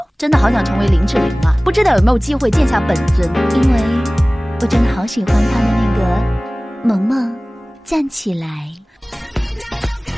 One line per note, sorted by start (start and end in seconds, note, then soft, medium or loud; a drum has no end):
0.32 2.51 A#1 medium
0.32 1.12 G#3 medium
0.32 1.12 C4 medium
0.32 1.13 C#4 medium
0.32 1.13 F4 medium
0.32 kick loud
0.32 closed hi-hat medium
0.75 closed hi-hat soft
0.88 kick loud
0.88 closed hi-hat medium
1.03 closed hi-hat soft
1.15 1.23 G#3 medium
1.15 1.24 C4 medium
1.15 1.24 C#4 medium
1.15 1.24 F4 loud
1.30 closed hi-hat soft
1.43 kick loud
1.43 closed hi-hat medium
1.58 closed hi-hat soft
1.85 closed hi-hat soft
1.98 kick loud
1.98 closed hi-hat medium
2.40 closed hi-hat soft
2.52 4.71 D#2 medium
2.52 3.32 G#3 medium
2.52 3.33 A#3 medium
2.52 3.33 C#4 medium
2.52 3.33 F4 medium
2.52 kick loud
2.52 closed hi-hat medium
2.96 closed hi-hat soft
3.08 kick loud
3.08 closed hi-hat medium
3.23 closed hi-hat soft
3.35 4.70 G#3 medium
3.35 4.70 A#3 medium
3.35 4.70 C#4 medium
3.35 4.71 G4 medium
3.50 closed hi-hat soft
3.63 kick loud
3.63 closed hi-hat medium
3.78 closed hi-hat soft
4.06 closed hi-hat soft
4.18 kick loud
4.18 closed hi-hat medium
4.60 closed hi-hat soft
4.72 4.89 A#1 medium
4.72 4.89 G#3 medium
4.72 4.89 C4 medium
4.72 4.90 C#4 medium
4.72 4.90 F4 medium
4.72 kick loud
4.72 snare medium
5.27 6.34 A#1 medium
5.27 7.69 G#3 medium
5.27 7.69 C4 medium
5.27 7.70 C#4 medium
5.27 7.70 F4 medium
5.27 kick loud
5.27 crash medium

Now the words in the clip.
真的好想成为林志玲啊！不知道有没有机会见下本尊，因为我真的好喜欢他的那个萌萌站起来。